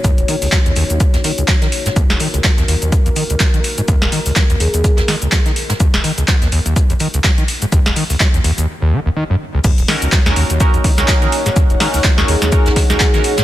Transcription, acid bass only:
X:1
M:4/4
L:1/16
Q:"Swing 16ths" 1/4=125
K:Ebm
V:1 name="Acid bass" clef=bass
E,, E,,, E, D,, G, E,, E,, E,, z E,, E, D,, G, E, z A,, | E,, E,,, E, D,, G, E,, E,, E,, z E,, E, D,, G, E, z A,, | E,, E,,, E, D,, G, E,, E,, E,, z E,, E, D,, G, E, z A,, | E,, E,,, E, D,, G, E,, E,, E,, z E,, E, D,, G, E, z A,, |
E,, E,,, E, D,, G, E,, E,, E,, z E,, E, E,, E, G,, z D,, | E,, E,,, E, D,, G, E,, E,, E,, z E,, E, D,, G, E, z A,, | E,, E,,, E, D,, G, E,, E,, E,, z E,, E, D,, G, E, z A,, |]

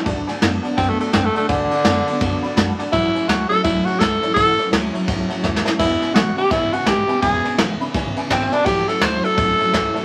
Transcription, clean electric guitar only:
X:1
M:4/4
L:1/8
Q:"Swing" 1/4=168
K:A
V:1 name="Clean electric guitar" clef=bass
[D,A,] [D,A,] [D,B,] [D,B,] [D,B,] [D,B,] [D,A,] [D,A,] | [D,A,] [D,A,] [D,B,] [D,B,] [D,B,] [D,B,] [D,A,] [D,A,] | [A,,E,] [A,,E,] [A,,F,] [A,,F,] [A,,F,] [A,,F,] E, [A,,E,] | [A,,E,] [A,,E,] [A,,F,] [A,,F,] [A,,F,] [A,,F,] [A,,E,] [A,,E,] |
[E,,B,,] [E,,B,,] [E,,C,] [E,,C,] [E,,C,] [E,,C,] [E,,B,,] [E,,B,,] | [E,,B,,] [E,,B,,] [E,,C,] [E,,C,] [E,,C,] [E,,C,] [E,,B,,] [E,,B,,] | [A,,E,] [A,,E,] [A,,F,] [A,,F,] [A,,F,] [A,,F,] [A,,E,] [A,,E,] |]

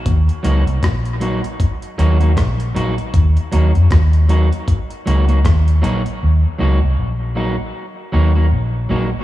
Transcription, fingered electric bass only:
X:1
M:4/4
L:1/16
Q:"Swing 16ths" 1/4=78
K:Ebdor
V:1 name="Fingered electric bass" clef=bass
E,, z D,, C,, B,,,3 z3 E,,2 B,,,2 B,,, z | E,, z E,, F,, E,,3 z3 D,,2 E,,2 B,,, z | E,, z D,, C,, B,,,3 z3 E,,2 B,,,2 B,,, z |]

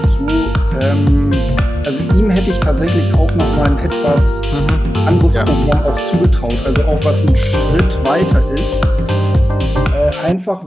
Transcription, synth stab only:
X:1
M:4/4
L:1/16
Q:"Swing 16ths" 1/4=116
K:Gm
V:1 name="Synth stab"
z16 | z8 z2 [B,FGA]2 [B,FGA]2 [B,FGB]2- | [B,FGB]6 [B,FGA]2 z [B,FGA] [B,FGA] z2 [B,FGA]3 | z8 z2 [DEGc]2 [DEGc]2 [DEGc]2- |
[DEGc]6 [DEGc]2 z [DEGc] z [DEGc] z4 |]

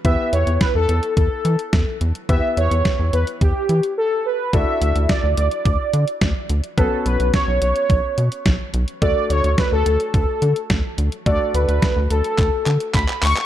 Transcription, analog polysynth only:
X:1
M:4/4
L:1/16
Q:1/4=107
K:Edor
V:1 name="Analog polysynth"
e2 c2 B A3 A6 z2 | e2 c4 B2 G4 A2 B2 | e4 d2 d8 z2 | A2 B2 c2 c8 z2 |
d2 c2 B A3 A6 z2 | d2 B4 A6 b2 c'2 |]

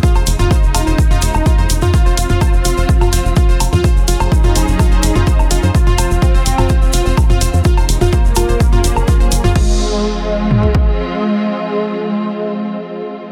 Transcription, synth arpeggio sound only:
X:1
M:4/4
L:1/16
Q:1/4=126
K:Fphr
V:1 name="Synth arpeggio sound"
F c z F c z F c z F c z F c z F | F c z F c z F c z F c z F c z F | c z F c z F c z F c z F c z F c | z F c z F c z F c z F c z F c z |
F c z F c z F c z F c z F c z F | F2 z12 z2 | z16 |]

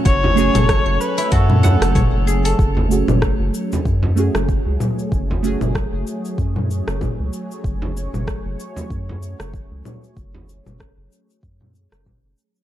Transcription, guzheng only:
X:1
M:4/4
L:1/16
Q:"Swing 16ths" 1/4=95
K:F#m
V:1 name="Guzheng"
c z G A z c2 E F z f2 c z G A | z16 | z16 | z16 |
z16 |]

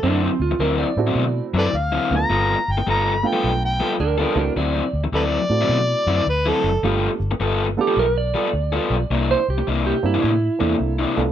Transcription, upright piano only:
X:1
M:4/4
L:1/8
Q:"Swing" 1/4=106
K:Ddor
V:1 name="Upright piano"
z3 [A,CE^F]3 z [A,B,D=F] | z3 [A,B,DF]3 z [A,CE^F] | z3 [A,CE^F]3 z2 | [A,B,DFG] z2 [A,B,DFA] z4 |
z3 [_B,CDEG] z [B,CDEA]2 [A,=B,DFA] |]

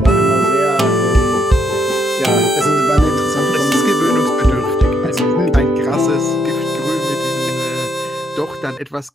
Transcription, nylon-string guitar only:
X:1
M:4/4
L:1/16
Q:1/4=82
K:C
V:1 name="Nylon-string guitar"
[A,,F,G,CGA]2 [G,CGA]2 [A,,F,G,CGA]2 [G,CGA] [G,CGA]2 [G,CGA] [G,CGA]2 [A,,F,G,CGA] [G,CGA] [G,CGA]2 | [B,DGA]2 [B,DGA]2 [B,DGA]2 [B,DGA] [DGA]2 [DGA] [B,DGA]2 [B,DGA] [DGA] [B,DGA]2 | [C,E,G,CEc]16 |]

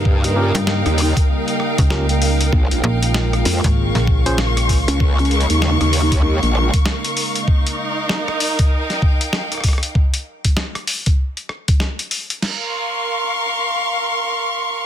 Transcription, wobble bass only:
X:1
M:4/4
L:1/16
Q:"Swing 16ths" 1/4=97
K:Bbdor
V:1 name="Wobble bass" clef=bass
G,,3 z2 E,,2 z8 z | B,,, B,,, z4 F,, z8 D,,- | D,,3 E,,2 E,,4 B,,,2 z4 z | z16 |
z16 | z16 |]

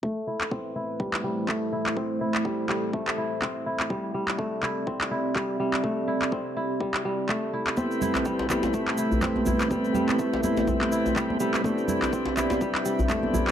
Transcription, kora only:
X:1
M:4/4
L:1/16
Q:"Swing 16ths" 1/4=124
K:Am
V:1 name="Kora"
A,2 E2 C z E2 G,2 G,2 A,2 E2 | C z E2 G,2 G,2 A,2 E2 C z E2 | G,2 G,2 A,2 E2 C z E2 G,2 G,2 | A,2 E2 C z E2 G,2 G,2 A,2 E2 |
C z E2 G,2 G,2 A,2 E2 C z E2 | G,2 G,2 A,2 E2 C z E2 G,2 G,2 | A,2 E2 C z E2 G,2 G,2 A,2 E2 |]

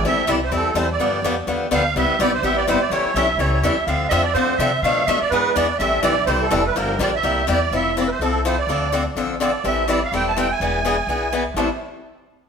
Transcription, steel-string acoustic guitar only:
X:1
M:4/4
L:1/8
Q:"Swing" 1/4=250
K:Am
V:1 name="Steel-string acoustic guitar"
[E,G,CEA] z [E,G,CEA] z [E,G,CEA] z [E,G,CEA] z | [D,F,B,DG] z [D,F,B,DG] z [D,F,B,DG] z [D,F,B,DG] z | [C,G,B,EG] z [C,G,B,EG] z [C,G,B,EG] z [C,G,B,EG] z | [E,G,^CEA] z [E,G,CEA] z [E,G,CEA] z [E,G,CEA] z |
[D,F,CDA] z [D,F,CDA] z [D,F,CDA] z [D,F,CDA] z | [B,,F,A,DA] z [B,,F,A,DA] z [E,B,D^G] z [E,B,DG] z | [E,G,CEA] z [E,G,CEA] z [E,G,CEA] z [E,G,CEA] z | [D,F,_B,DG] z [D,F,B,DG] z [C,G,B,EG] z [C,G,B,EG] z |
[F,CEA] z [F,CEA] z [F,CEA] z [F,CEA] z | [D,F,CDA] z [D,F,CDA] z [D,F,CDA] z [D,F,CDA] z | [E,G,CEA] z [E,G,CEA] z [E,G,CEA] z [E,G,CEA] z | [E,B,D^G] z [E,B,DG] z [E,B,DG] z [E,B,DG] z |
[A,,E,G,CEA] z6 z |]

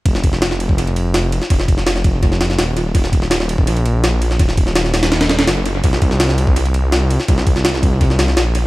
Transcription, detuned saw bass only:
X:1
M:4/4
L:1/8
Q:1/4=166
K:Eb
V:1 name="Detuned saw bass" clef=bass
F,,,6- F,,, z | F,,,6 E,,,2 | E,,,4 B,,,4 | E,,,4- E,,, E,,, _G,,,2 |
C,,6- C,, z | C,,6 B,,,2 |]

